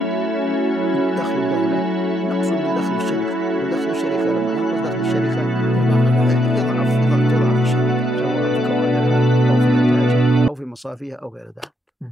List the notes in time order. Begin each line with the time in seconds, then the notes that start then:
Already playing: F#3 A3 C#4 E4 F#4 F#5 F#6
4.74 B2
5.32 B3
5.72 D4